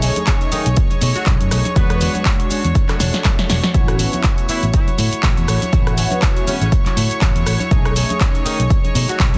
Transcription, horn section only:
0.52 0.68 D#3 medium
0.52 0.68 D#4 medium
1.16 1.28 F#3 medium
1.16 1.28 F#4 loud
1.76 2.26 B3 medium
1.76 2.26 B4 loud
4.49 4.64 E3 medium
4.49 4.64 E4 medium
4.73 4.89 E3 medium
4.73 4.89 E4 medium
6.47 6.56 C#3 medium
6.47 6.56 C#4 medium
6.61 6.68 C#3 medium
6.61 6.68 C#4 medium
8.45 8.61 D#3 medium
8.45 8.61 D#4 medium
9.09 9.22 F#3 medium
9.09 9.22 F#4 medium

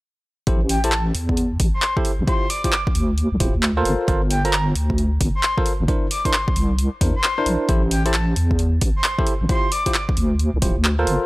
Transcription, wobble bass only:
0.47 1.12 A1 loud
1.15 1.57 E2 medium
1.60 1.72 A1 loud
2.19 2.26 A1 medium
2.95 3.28 D2 medium
3.32 3.39 C2 medium
3.40 3.52 D1 medium
3.55 3.83 D2 loud
3.85 3.97 G1 medium
4.08 4.73 G1 loud
4.76 5.18 D2 medium
5.21 5.32 G1 loud
5.80 5.87 G1 medium
6.56 6.89 C2 medium
7.01 7.13 E2 medium
7.46 7.58 A#1 medium
7.69 8.34 A1 medium
8.37 8.79 E2 medium
8.82 8.93 A1 loud
9.41 9.48 A1 medium
10.17 10.50 D2 medium
10.54 10.61 C2 medium
10.62 10.74 D1 medium
10.77 11.05 D2 loud
11.07 11.19 G1 medium

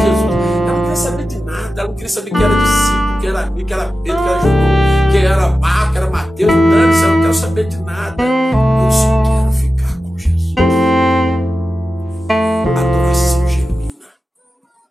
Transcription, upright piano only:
0.00 2.34 C3 soft
0.00 2.29 F3 soft
0.00 2.35 G3 soft
0.00 2.35 C4 soft
0.00 2.36 D4 soft
0.00 2.36 E4 soft
0.00 2.36 F4 soft
2.31 4.39 F3 soft
2.31 4.41 A#3 soft
2.38 4.43 C4 soft
2.38 4.42 A4 soft
4.42 6.40 E3 soft
4.42 6.47 A#3 soft
4.42 6.47 D4 soft
4.42 6.48 A4 soft
6.42 10.55 E3 soft
6.42 10.57 A3 soft
6.49 10.58 E4 soft
6.54 10.58 G4 soft
10.58 13.90 F3 soft
10.58 13.90 A3 soft
10.58 13.90 E4 soft
10.58 13.90 G4 medium
12.63 13.90 C4 soft
12.63 13.90 F4 soft
12.63 13.90 A4 soft

